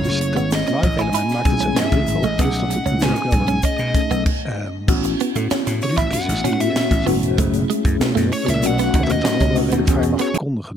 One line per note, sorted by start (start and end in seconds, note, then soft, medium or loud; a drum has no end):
0.00 0.37 F#1 medium
0.00 0.70 A3 medium
0.00 0.67 C#4 medium
0.00 0.68 E4 medium
0.00 0.68 G#4 medium
0.00 0.50 C#5 medium
0.04 shaker medium
0.21 muted clean electric guitar stroke soft
0.21 closed hi-hat medium
0.36 0.62 G#1 loud
0.36 0.46 B3 medium
0.36 shaker soft
0.51 1.01 D#5 medium
0.51 snare loud
0.51 closed hi-hat medium
0.51 shaker medium
0.67 0.77 C#4 medium
0.67 shaker soft
0.83 1.08 A1 medium
0.83 muted clean electric guitar stroke soft
0.83 kick medium
0.83 closed hi-hat medium
0.98 1.08 E4 medium
0.98 1.80 G#5 loud
0.98 shaker soft
1.13 1.24 E4 medium
1.13 closed hi-hat loud
1.13 shaker medium
1.29 snare soft
1.29 shaker soft
1.45 1.71 B1 medium
1.45 1.52 G#3 medium
1.45 2.04 C#4 medium
1.45 2.04 E4 medium
1.45 2.04 G#4 medium
1.45 muted clean electric guitar stroke soft
1.45 kick medium
1.45 closed hi-hat medium
1.45 shaker soft
1.51 2.07 A3 medium
1.61 1.70 C#4 medium
1.61 shaker soft
1.76 1.86 B3 medium
1.76 2.24 E5 medium
1.76 snare loud
1.76 closed hi-hat medium
1.76 shaker medium
1.92 2.09 A1 medium
1.92 muted clean electric guitar stroke soft
1.92 kick medium
1.92 shaker soft
2.07 2.20 G#1 medium
2.07 closed hi-hat medium
2.07 shaker soft
2.23 2.39 A1 medium
2.23 2.33 A3 medium
2.23 2.42 D#5 medium
2.23 shaker soft
2.39 2.77 B1 loud
2.39 3.16 A3 medium
2.39 2.49 B3 medium
2.39 3.16 C#4 medium
2.39 3.17 D#4 medium
2.39 3.17 G#4 medium
2.39 3.03 F#5 loud
2.39 kick loud
2.39 closed hi-hat medium
2.39 shaker medium
2.54 shaker soft
2.70 muted clean electric guitar stroke soft
2.70 closed hi-hat medium
2.70 shaker soft
2.86 3.11 C#2 medium
2.86 2.95 C#4 medium
2.86 shaker soft
3.00 3.12 B3 medium
3.00 3.61 G#5 medium
3.00 snare loud
3.00 closed hi-hat medium
3.00 shaker medium
3.16 muted clean electric guitar stroke soft
3.16 shaker soft
3.31 3.58 B1 medium
3.31 kick loud
3.31 closed hi-hat medium
3.31 shaker soft
3.48 3.58 C#4 medium
3.48 shaker soft
3.62 3.73 C#4 medium
3.62 4.23 D#5 medium
3.62 muted slap bass stroke soft
3.62 kick medium
3.62 closed hi-hat medium
3.62 shaker medium
3.78 3.92 B2 medium
3.78 muted clean electric guitar stroke soft
3.78 shaker soft
3.95 4.26 A3 medium
3.95 4.26 C#4 medium
3.95 4.27 D#4 medium
3.95 4.27 A4 medium
3.95 kick medium
3.95 closed hi-hat medium
3.95 shaker soft
4.11 4.23 B1 medium
4.11 4.20 B3 medium
4.11 shaker soft
4.26 kick loud
4.26 crash medium
4.87 5.13 A1 loud
4.87 5.65 B3 medium
4.87 5.66 C#4 medium
4.87 5.66 E4 medium
4.87 5.66 F#4 medium
4.87 kick loud
4.87 crash medium
4.87 shaker medium
5.04 muted clean electric guitar stroke soft
5.04 closed hi-hat medium
5.04 shaker medium
5.20 5.30 B3 medium
5.20 closed hi-hat medium
5.35 5.48 A2 loud
5.35 5.45 A3 medium
5.35 closed hi-hat soft
5.35 shaker soft
5.51 5.61 C#4 medium
5.51 muted slap bass stroke soft
5.51 snare loud
5.51 shaker medium
5.67 5.79 A2 medium
5.67 muted clean electric guitar stroke soft
5.67 snare soft
5.67 closed hi-hat medium
5.67 shaker soft
5.81 5.97 C#5 medium
5.81 open hi-hat medium
5.81 shaker soft
5.97 6.10 A1 medium
5.97 6.07 E4 medium
5.97 6.12 E5 medium
5.97 kick medium
5.97 closed hi-hat medium
5.97 shaker soft
6.12 6.52 F#5 loud
6.12 closed hi-hat loud
6.12 shaker medium
6.29 6.41 A1 medium
6.29 snare soft
6.29 closed hi-hat medium
6.29 shaker soft
6.44 6.70 A2 loud
6.44 6.83 B3 medium
6.44 6.54 C#4 medium
6.44 6.83 C#4 medium
6.44 6.84 E4 medium
6.44 6.84 F#4 medium
6.44 closed hi-hat medium
6.44 shaker soft
6.53 6.60 F#5 medium
6.60 7.04 E5 medium
6.60 closed hi-hat medium
6.60 shaker soft
6.76 snare loud
6.76 shaker medium
6.91 7.04 A1 medium
6.91 kick medium
6.91 closed hi-hat soft
6.91 shaker soft
7.06 7.23 F#1 medium
7.06 7.26 B3 medium
7.06 7.16 B3 medium
7.06 7.26 C#4 medium
7.06 7.26 E4 medium
7.06 7.26 F#4 medium
7.06 open hi-hat medium
7.06 shaker soft
7.23 7.35 E1 medium
7.23 closed hi-hat medium
7.23 shaker soft
7.38 7.64 F#1 loud
7.38 8.16 A3 medium
7.38 7.48 A3 medium
7.38 8.16 C#4 medium
7.38 8.16 E4 medium
7.38 8.16 G#4 medium
7.38 kick loud
7.38 closed hi-hat medium
7.38 shaker medium
7.54 closed hi-hat medium
7.54 shaker medium
7.70 7.79 G#3 medium
7.70 closed hi-hat medium
7.85 7.97 F#2 loud
7.85 muted clean electric guitar stroke soft
7.85 kick loud
7.85 closed hi-hat medium
7.85 shaker soft
8.00 muted slap bass stroke soft
8.00 snare loud
8.00 shaker medium
8.15 8.29 F#2 medium
8.15 8.25 A3 medium
8.15 snare soft
8.15 closed hi-hat medium
8.15 shaker soft
8.32 8.50 C#5 medium
8.32 muted clean electric guitar stroke soft
8.32 open hi-hat medium
8.32 shaker soft
8.46 8.62 C#2 medium
8.46 8.56 C#4 medium
8.46 8.65 E5 medium
8.46 snare soft
8.46 closed hi-hat medium
8.46 shaker soft
8.62 8.88 B1 loud
8.62 8.87 A3 medium
8.62 8.88 C#4 medium
8.62 8.88 D#4 medium
8.62 8.88 F#4 medium
8.62 9.05 F#5 loud
8.62 muted clean electric guitar stroke soft
8.62 closed hi-hat loud
8.62 shaker medium
8.78 8.89 B3 medium
8.78 snare soft
8.78 closed hi-hat medium
8.78 shaker medium
8.94 9.19 D#2 medium
8.94 9.33 A3 medium
8.94 9.33 C#4 medium
8.94 9.33 D#4 medium
8.94 9.04 D#4 medium
8.94 9.33 F#4 medium
8.94 kick loud
8.94 closed hi-hat medium
8.94 shaker soft
9.03 9.10 E5 medium
9.10 9.54 D#5 medium
9.10 closed hi-hat medium
9.10 shaker soft
9.25 snare loud
9.25 shaker medium
9.40 9.54 C#2 medium
9.40 9.51 C#4 medium
9.40 kick medium
9.40 closed hi-hat soft
9.40 shaker soft
9.55 9.69 C#2 medium
9.55 9.76 A3 medium
9.55 9.76 C#4 medium
9.55 9.76 D#4 medium
9.55 9.76 F#4 medium
9.55 muted clean electric guitar stroke soft
9.55 open hi-hat medium
9.55 shaker soft
9.72 9.88 D#2 medium
9.72 9.82 B3 medium
9.72 closed hi-hat medium
9.72 shaker soft
9.87 10.13 E2 loud
9.87 10.38 B3 medium
9.87 10.38 C#4 medium
9.87 10.38 F#4 medium
9.87 10.38 G#4 loud
9.87 kick loud
9.87 closed hi-hat medium
9.87 shaker medium
10.03 muted clean electric guitar stroke soft
10.03 closed hi-hat medium
10.03 shaker soft
10.19 10.29 B3 medium
10.19 10.38 C#5 medium
10.19 closed hi-hat medium
10.34 10.38 E3 loud
10.34 closed hi-hat soft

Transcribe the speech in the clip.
Dus dat live element maakt het zo ingewikkeld. Plus dat het natuurlijk ja. wel een. Um, politicus is die, eh, die zijn uh, mening op uh, altijd toch ook wel redelijk vrij mag verkondigen.